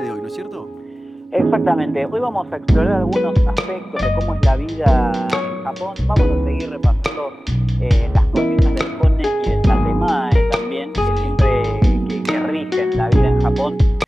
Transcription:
0.00 0.63 E3 medium
0.00 0.64 B3 medium
0.00 0.64 C#4 medium
0.00 0.65 D#4 medium
0.00 0.69 G#4 medium
0.00 2.23 G#4 medium
1.38 1.46 D#3 medium
1.38 2.47 B3 medium
1.38 2.47 C#4 medium
1.38 2.48 D#4 medium
1.38 2.48 G#4 loud
1.44 2.50 E3 medium
2.68 3.06 G#1 loud
2.68 4.11 F#3 medium
2.68 4.11 G#3 medium
2.68 4.12 B3 medium
2.68 4.12 D#4 medium
2.68 4.13 G#4 medium
2.68 kick loud
2.68 closed hi-hat medium
3.13 3.97 B4 loud
3.13 closed hi-hat medium
3.36 kick medium
3.36 closed hi-hat soft
3.57 finger snap medium
3.57 cross-stick loud
3.57 closed hi-hat medium
3.96 4.37 F#1 medium
3.96 4.01 D5 medium
3.96 closed hi-hat medium
4.03 5.32 D#5 loud
4.21 closed hi-hat soft
4.43 4.80 G#1 medium
4.43 kick medium
4.43 closed hi-hat medium
4.69 closed hi-hat soft
4.86 5.94 F#3 medium
4.86 5.95 B3 medium
4.86 5.96 D#4 medium
4.86 5.95 A#4 medium
4.86 5.96 B4 medium
4.86 kick loud
4.86 closed hi-hat medium
5.14 closed hi-hat soft
5.30 6.21 C#5 medium
5.30 finger snap medium
5.30 cross-stick loud
5.30 closed hi-hat medium
5.76 closed hi-hat medium
5.96 6.14 C2 medium
5.96 closed hi-hat soft
6.16 6.54 C#2 loud
6.16 7.59 E3 medium
6.16 7.59 B3 medium
6.16 7.60 C#4 medium
6.16 7.60 D#4 medium
6.16 7.61 G#4 medium
6.16 7.45 B4 medium
6.16 kick loud
6.16 closed hi-hat medium
6.60 closed hi-hat medium
6.83 kick medium
6.83 closed hi-hat soft
7.04 finger snap medium
7.04 cross-stick loud
7.04 closed hi-hat medium
7.47 7.84 B1 medium
7.47 closed hi-hat medium
7.69 closed hi-hat soft
7.91 8.28 C#2 loud
7.91 kick medium
7.91 closed hi-hat medium
8.15 kick loud
8.15 closed hi-hat soft
8.33 9.42 E3 medium
8.33 9.42 B3 medium
8.33 9.43 C#4 medium
8.33 9.25 E4 medium
8.33 9.44 A#4 medium
8.33 9.43 D#5 medium
8.33 closed hi-hat medium
8.59 kick loud
8.59 closed hi-hat soft
8.77 finger snap medium
8.77 cross-stick loud
8.77 closed hi-hat medium
9.03 kick loud
9.24 9.66 G#4 medium
9.24 closed hi-hat medium
9.44 9.62 G1 loud
9.44 closed hi-hat soft
9.64 10.02 G#1 loud
9.64 11.06 F#3 medium
9.64 11.07 A#3 medium
9.64 11.07 B3 medium
9.64 11.08 D#4 medium
9.64 10.35 G#4 loud
9.64 11.08 G#4 medium
9.64 kick loud
9.64 closed hi-hat medium
10.08 closed hi-hat medium
10.32 10.97 A#4 loud
10.32 kick medium
10.32 closed hi-hat soft
10.52 finger snap medium
10.52 cross-stick loud
10.52 closed hi-hat medium
10.95 11.32 F#1 loud
10.95 11.40 G#4 medium
10.95 closed hi-hat medium
11.17 closed hi-hat soft
11.39 11.76 G#1 loud
11.39 12.30 G#4 loud
11.39 kick medium
11.39 closed hi-hat medium
11.64 closed hi-hat soft
11.81 12.90 F#3 medium
11.81 12.90 A#3 medium
11.81 12.91 B3 medium
11.81 12.91 D#4 medium
11.81 12.92 G#4 medium
11.81 kick loud
11.81 closed hi-hat medium
12.10 closed hi-hat soft
12.25 12.72 D#4 medium
12.25 finger snap medium
12.25 cross-stick loud
12.25 closed hi-hat medium
12.72 13.15 F#4 medium
12.72 closed hi-hat medium
12.92 13.10 A#1 medium
12.92 closed hi-hat soft
13.12 13.50 B1 loud
13.12 14.04 F#3 medium
13.12 14.04 B3 medium
13.12 14.04 C#4 medium
13.12 14.04 D#4 medium
13.12 14.04 G#4 medium
13.12 kick loud
13.12 closed hi-hat medium
13.40 closed hi-hat soft
13.56 closed hi-hat medium
13.79 kick medium
13.79 closed hi-hat soft
14.01 finger snap medium
14.01 closed hi-hat medium

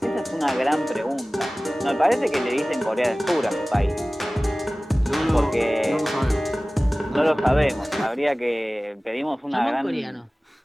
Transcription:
0.02 0.70 D4 medium
0.02 0.70 D#4 medium
0.02 0.18 G4 loud
0.02 0.70 A#4 medium
0.02 cabasa soft
0.17 cabasa soft
0.25 0.41 D#4 medium
0.25 closed hi-hat loud
0.25 cabasa medium
0.41 closed hi-hat medium
0.41 cabasa soft
0.49 0.69 G4 medium
0.49 clap loud
0.49 cabasa soft
0.64 cabasa soft
0.72 0.88 D4 medium
0.72 0.88 D#4 medium
0.72 0.88 A#4 loud
0.72 closed hi-hat loud
0.72 cabasa medium
0.87 closed hi-hat medium
0.87 cabasa soft
0.95 cross-stick medium
0.95 cabasa soft
1.11 cabasa soft
1.19 closed hi-hat loud
1.19 cabasa medium
1.34 1.43 G4 medium
1.34 cross-stick medium
1.34 closed hi-hat medium
1.34 cabasa soft
1.42 clap loud
1.42 cabasa soft
1.57 1.66 G4 medium
1.57 closed hi-hat medium
1.57 cabasa soft
1.65 1.76 D4 medium
1.65 1.76 D#4 medium
1.65 1.76 A#4 medium
1.65 closed hi-hat medium
1.65 cabasa medium
1.80 1.97 G4 medium
1.80 closed hi-hat medium
1.80 cabasa soft
1.88 2.56 D4 medium
1.88 2.56 D#4 medium
1.88 2.56 A#4 medium
1.88 cabasa soft
2.04 cabasa soft
2.11 2.27 G#4 medium
2.11 closed hi-hat loud
2.11 cabasa medium
2.27 closed hi-hat medium
2.27 cabasa soft
2.35 2.50 G4 medium
2.35 clap loud
2.35 cabasa soft
2.50 closed hi-hat soft
2.50 cabasa soft
2.58 2.74 D4 medium
2.58 2.74 D#4 medium
2.58 2.74 A#4 loud
2.58 closed hi-hat loud
2.58 cabasa medium
2.73 closed hi-hat medium
2.73 cabasa soft
2.81 cross-stick medium
2.81 cabasa soft
2.97 cabasa soft
3.04 3.24 G4 medium
3.04 closed hi-hat loud
3.04 cabasa medium
3.20 cross-stick medium
3.20 closed hi-hat medium
3.20 cabasa soft
3.28 clap loud
3.28 cabasa soft
3.43 3.60 C5 medium
3.43 closed hi-hat soft
3.43 cabasa soft
3.51 3.62 D4 medium
3.51 3.62 D#4 medium
3.51 3.62 A#4 medium
3.51 closed hi-hat loud
3.51 cabasa medium
3.66 closed hi-hat medium
3.66 cabasa soft
3.74 4.42 D#4 medium
3.74 4.42 G4 medium
3.74 4.42 G#4 medium
3.74 3.90 G#4 loud
3.74 kick loud
3.74 cabasa soft
3.90 cabasa soft
3.98 4.13 F4 medium
3.98 closed hi-hat loud
3.98 cabasa medium
4.13 closed hi-hat medium
4.13 cabasa soft
4.21 4.41 G#4 medium
4.21 clap loud
4.21 cabasa soft
4.36 kick medium
4.36 cabasa soft
4.44 4.60 D#4 medium
4.44 4.60 G4 medium
4.44 4.60 G#4 loud
4.44 closed hi-hat medium
4.44 cabasa medium
4.59 closed hi-hat medium
4.59 cabasa soft
4.67 cross-stick medium
4.67 cabasa soft
4.83 cabasa soft
4.91 kick loud
4.91 closed hi-hat loud
4.91 cabasa medium
5.06 5.15 G#4 medium
5.06 cross-stick medium
5.06 closed hi-hat medium
5.06 cabasa soft
5.14 clap loud
5.14 cabasa soft
5.29 5.38 G#4 medium
5.29 kick loud
5.29 closed hi-hat soft
5.29 cabasa soft
5.37 5.48 D#4 medium
5.37 5.48 G4 medium
5.37 5.48 G#4 medium
5.37 closed hi-hat medium
5.37 cabasa medium
5.52 5.69 G#4 loud
5.52 closed hi-hat medium
5.52 cabasa soft
5.60 6.28 D#4 medium
5.60 6.28 G4 medium
5.60 6.28 G#4 medium
5.60 cabasa soft
5.76 cabasa soft
5.84 5.99 A#4 medium
5.84 closed hi-hat loud
5.84 cabasa medium
5.99 closed hi-hat medium
5.99 cabasa soft
6.07 6.23 G#4 medium
6.07 clap loud
6.07 cabasa soft
6.22 kick medium
6.22 closed hi-hat soft
6.22 cabasa soft
6.30 6.46 D#4 medium
6.30 6.46 G4 medium
6.30 6.46 G#4 loud
6.30 closed hi-hat medium
6.30 cabasa medium
6.45 closed hi-hat medium
6.45 cabasa soft
6.53 cross-stick medium
6.53 cabasa soft
6.69 cabasa soft
6.77 6.97 D4 medium
6.77 kick loud
6.77 closed hi-hat loud
6.77 cabasa medium
6.92 cross-stick medium
6.92 closed hi-hat medium
6.92 cabasa soft
7.00 cross-stick medium
7.15 7.32 D4 loud
7.15 cross-stick medium
7.38 cross-stick medium
7.46 7.57 C2 loud
7.46 8.07 D4 medium
7.46 8.07 D#4 medium
7.46 7.62 G4 loud
7.46 8.07 A#4 medium
7.46 kick loud
7.46 cabasa soft
7.62 cabasa soft
7.70 7.86 D#4 medium
7.70 closed hi-hat loud
7.70 cabasa medium
7.85 closed hi-hat medium
7.85 cabasa soft
7.93 8.07 G4 loud
7.93 clap loud
7.93 cabasa soft

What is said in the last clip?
Esa es una gran pregunta. No, me parece que le dicen Corea del Sur a su país. No, lo- Porque- no lo sabemos. No, lo sabemos. Habría que pedimos una gran coreano.